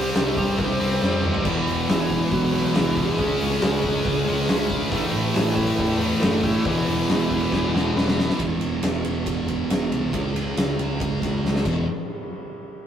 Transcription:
Already playing: C2 C3 G3 C4 G4
0.15 C2 G3 G4, snare, open hi-hat
0.37 C2 G3 G4, kick, open hi-hat
0.58 C2 C4 C5, kick, open hi-hat
0.80 C2 C3 G3 C4, open hi-hat
1.01 F2 C3 G3 C4, snare
1.24 mid tom
1.34 floor tom
1.44 E1 E2 B2 E3, kick, crash
1.67 E1, open hi-hat
1.89 E1 E3 E4, snare, open hi-hat
1.99 E3 E4
2.10 kick, open hi-hat
2.31 B1 F#3 F#4, kick, open hi-hat
2.53 E2 B2 E3, open hi-hat
2.75 C2 E2 B2 E3 E4, snare, open hi-hat
2.96 G#3 G#4, kick, open hi-hat
3.18 C#2 C#3 G#3 C#4, kick, open hi-hat
3.40 C#2, open hi-hat
3.61 C#2, snare, open hi-hat
3.83 C#2, kick, open hi-hat
4.05 C#2, kick, open hi-hat
4.27 C#2 C#3 G#3 C#4, open hi-hat
4.48 C#2 C#3 G#3 C#4, snare, open hi-hat
4.70 kick, open hi-hat
4.92 A1 A2 E3 A3, kick, open hi-hat
5.14 A1, open hi-hat
5.34 A1 E3 E4, snare, open hi-hat
5.55 E3 E4, kick, open hi-hat
5.78 E2, kick, open hi-hat
6.00 A2 E3 A3, open hi-hat
6.21 F#1 A2 E3 A3 A4, snare, open hi-hat
6.44 E3 E4, kick, open hi-hat
6.65 E1 E2 B2 E3, kick, open hi-hat
6.87 E1, open hi-hat
7.09 E1, snare, open hi-hat
7.31 E1, kick, open hi-hat
7.52 E1, kick, snare
7.73 E1 E2 B2 E3, snare
7.95 E1 E2 B2 E3, snare
8.08 snare
8.19 snare
8.30 snare
8.39 E1 E2 B2 E3, kick, ride
8.61 E1, ride
8.83 E1, snare, ride
9.05 E1, ride
9.26 E1, kick, ride
9.48 kick, ride
9.70 E1, snare, ride
9.91 C2, ride
10.12 C#2 C#3 G#3 C#4, kick, ride
10.35 C#2, ride
10.57 C#2, snare, ride
10.79 C#2, ride
11.00 C#2, kick, ride
11.22 C#2, kick, snare, ride
11.44 C#2, snare
11.56 snare
11.65 E1 E2 B2 E3, kick, crash

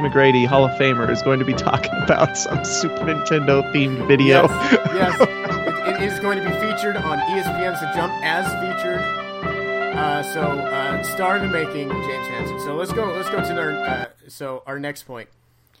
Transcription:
Already playing: C3 G3
0.04 frame drum
0.08 A5
0.45 G5
0.52 frame drum
0.58 F5
0.82 E5
1.01 C3 G3, frame drum
1.06 E5
1.33 D5
1.52 E5, frame drum
1.92 F5
2.01 G5, frame drum
2.51 F5, frame drum
2.80 E5
3.01 E5, frame drum
3.42 F5
3.50 frame drum
3.77 D5
4.00 C5, frame drum
4.09 A#4
4.18 C5
4.49 F5, frame drum
4.74 E5
4.98 C3 G3 E5, frame drum
5.24 D5
5.47 E5, frame drum
5.81 F5 G5
5.86 F5
5.94 G5
5.98 G5, frame drum
6.46 E5, frame drum
6.69 F5
6.95 G5, frame drum
7.21 A5
7.33 G5
7.45 F5, frame drum
7.74 G5
7.95 A5, frame drum
8.21 frame drum
8.33 G5
8.44 F5, frame drum
8.68 E5
8.92 C3 G3 E5, frame drum
8.97 E5
9.18 D5
9.43 E5, frame drum
9.51 D5
9.58 E5
9.81 F5
9.92 G5, frame drum
10.41 F5, frame drum
10.66 E5
10.91 E5, frame drum
11.28 F5
11.41 frame drum
11.65 D5
11.89 C5, frame drum
12.39 frame drum
12.86 C3 G3 D5, frame drum
13.14 frame drum
13.26 E5
13.36 F5, frame drum
13.85 G5, frame drum

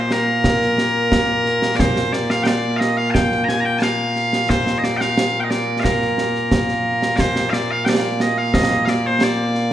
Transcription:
Already playing: A#2 A#3 C5
0.11 A#4, snare
0.44 concert bass drum, snare
0.61 snare
0.78 snare
1.12 concert bass drum, snare
1.46 snare
1.62 snare
1.76 C5 D5, concert bass drum, snare
1.96 snare
2.13 D5, snare
2.30 F5, snare
2.43 D5 G5, snare
2.77 D#5 F5
2.81 snare
2.97 F5
3.10 G5 A5
3.15 concert bass drum, snare
3.32 snare
3.44 A#5
3.49 G#5, snare
3.61 A#5
3.65 G5
3.79 F5 A5, snare
4.16 snare
4.33 snare
4.49 C5, concert bass drum, snare
4.67 snare
4.78 D#5
4.84 D5, snare
4.97 F5 G5
5.01 snare
5.17 snare
5.40 G5
5.44 D#5
5.50 D5, snare
5.80 A#4 F5
5.84 concert bass drum, snare
6.02 snare
6.18 snare
6.35 snare
6.51 concert bass drum, snare
6.68 snare
7.02 snare
7.16 C5 D5, concert bass drum, snare
7.36 snare
7.50 D5 F5, snare
7.71 F5
7.85 D5 G5, snare
8.20 D#5, snare
8.38 F5
8.54 D#5, concert bass drum, snare
8.71 snare
8.85 D5 F5, snare
9.06 C5
9.21 D5, snare
9.55 snare

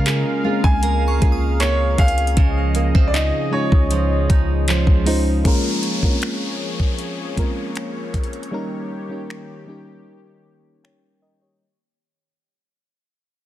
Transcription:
Already playing: C#3 G#3 A#3 C#4 F4 A#4 F5
0.06 G#4, clap, closed hi-hat
0.44 G#3 A#3 C4 F4 G#4
0.52 C#4
0.64 C#2 G#5, kick
0.83 A#3 A#5, closed hi-hat
1.08 C#6
1.20 C#2 G#3 A#3 C#4 F4 G#4 A#4, kick, closed hi-hat
1.32 D#6
1.60 A#3 C#5, clap, closed hi-hat
1.98 C#2 G#4 F5 G#5, kick, closed hi-hat
2.08 closed hi-hat
2.18 closed hi-hat
2.27 closed hi-hat
2.37 C#2 C#3 F3 G#4 D#5, kick, closed hi-hat
2.75 A#3, closed hi-hat
2.95 C#2 C4, kick
3.08 D5
3.14 D#4 D#5, clap, closed hi-hat
3.51 G#3 C#4 D#4 F4 C#5
3.72 C#2, kick
3.91 F3, closed hi-hat
4.30 C#2 D#4, kick, closed hi-hat
4.68 F3, clap, closed hi-hat
4.87 C#2, kick
5.05 G#3 C#4 D#4 F4 C5, open hi-hat
5.44 F3 G#3 A#3 C#4 F4 G#4 A#4 C#5, kick, closed hi-hat, downlifter
5.83 closed hi-hat
6.02 G#3 A#3 C4 F4 A#4, kick
6.10 C#4
6.22 finger snap, closed hi-hat
6.80 kick
6.99 closed hi-hat
7.36 G#3 A#3 C4 F4 A#4, kick, closed hi-hat
7.44 C#4
7.76 finger snap, closed hi-hat
8.14 kick, closed hi-hat
8.24 closed hi-hat
8.33 closed hi-hat
8.43 closed hi-hat
8.51 D#3 G3 A#3 C#4 D#4 G4 A#4
9.09 G3 A#3 C#4 D#4 G4
9.30 finger snap
9.66 G3 A#3 C#4 D#4 G4
10.84 C#5 G5, finger snap
11.22 A#4 D#5
11.42 G4 C#5

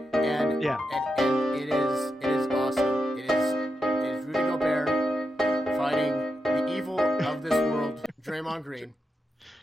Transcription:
0.13 A#3 D#4 G4 D#5
0.39 A#3 D#4 G4 D#5
0.65 A#5 D6
0.79 C6
0.92 G5 A#5
1.06 D#5 G5
1.18 C4 D4 G4 D5
1.71 C4 D4 G4 D5
2.23 C4 D4 G4 D5
2.50 C4 D4 G4 D5
2.77 C4 D4 G4 D5
3.29 C4 D#4 G#4 D#5
3.82 C4 D#4 G#4 D#5
4.34 C4 D#4 G#4 D#5
4.60 C4 D#4 G#4 D#5
4.86 C4 D#4 G#4 D#5
5.39 C4 D#4 G#4 D#5
5.66 C4 D#4 G#4 D#5
5.92 C4 D#4 G#4 D#5
6.45 C4 D#4 G#4 D#5
6.98 C4 D#4 G#4 D#5
7.51 A#3 D#4 G4 D#5

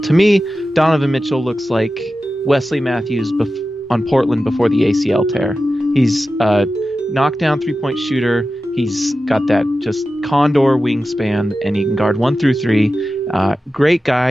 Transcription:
Already playing: D#4
0.31 G4
0.55 F4
0.79 D#4
1.03 D#4
1.51 F4
1.75 G4
1.99 A#4
2.23 G4
2.71 F4
2.95 G4
3.19 D4
3.42 G4
3.90 F4
4.14 D4
4.38 C4
4.62 D4
5.09 F#4
5.33 E4
5.56 D4
5.81 D4
6.28 E4
6.51 F#4
6.75 A4
6.99 G4
7.45 F4
7.69 G4
7.92 D#4
8.16 G4
8.64 F4
8.88 D4
9.11 C4
9.34 D4
9.82 F4
10.06 D#4
10.30 D4
10.54 D4
11.02 F4
11.26 G4
11.51 A#4
11.74 G4
12.22 F4
12.46 G4
12.69 D4
12.93 G4
13.41 F4

